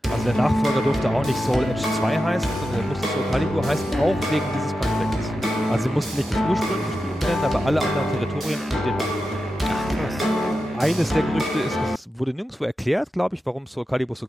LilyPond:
<<
  \new Staff \with { instrumentName = "Steel-string acoustic guitar" } { \clef bass \time 4/4 \key a \mixolydian \tempo 4 = 100 a,8 a8 cis'8 e8 a8 e'8 a8 e8 | g,8 g8 b8 d8 g8 d'8 g8 d8 | <a, e a>8 <a, e>8 <a, e a>8 <a, e>8 <a, e>8 <a, e a>8 <a, e>8 <a, e>8 | <g, d g>8 <g, d>8 <g, d g>8 <g, d>8 <g, d>8 <g, d g>8 <g, d>8 <g, d>8 |
<d fis a>8 <d fis>8 <d fis a>8 <d fis>8 <d fis>8 <d fis a>8 <d fis>8 <f a c'>8 | }
  \new Staff \with { instrumentName = "Picked electric bass" } { \clef bass \time 4/4 \key a \mixolydian a,,8 a,,8 a,,8 a,,8 a,,4 a,,4 | g,,8 g,,8 g,,8 g,,8 e,,8 g,,8 g,,8 g,,8 | a,,8 a,,8 a,,8 a,,8 e,,8 a,,8 a,,8 fis,,8 | g,,8 g,,8 g,,8 g,,8 d,8 g,,8 g,,8 g,,8 |
d,8 d,8 d,8 d,8 a,,8 d,8 d,8 f,,8 | }
  \new DrumStaff \with { instrumentName = "Drums" } \drummode { \time 4/4 <hho bd>4 <hho ss>8 bd8 hho8 bd8 <hho ss>4 | <hho bd>4 <hho ss>8 bd8 hho8 bd8 <hho ss>4 | <hho bd>8 bd8 <hho ss>4 hho8 bd8 <hho ss>4 | <hho bd>8 bd8 <hho ss>4 hho8 bd8 <hho ss>4 |
<hho bd>8 bd8 <hho ss>4 hho8 bd8 <hho ss>4 | }
>>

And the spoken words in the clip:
Also der Nachfolger durfte auch nicht Soul Edge 2 heißen, sondern der musste Soul Calibur heißen, auch wegen dieses Konflikts. Also sie mussten nicht das ursprüngliche Spiel umbenennen, aber alle anderen Territorien und den Nachfolger. Ach krass. Eines der Gerüchte ist, also es wurde nirgendwo erklärt, glaube ich, warum Soul Calibur Soul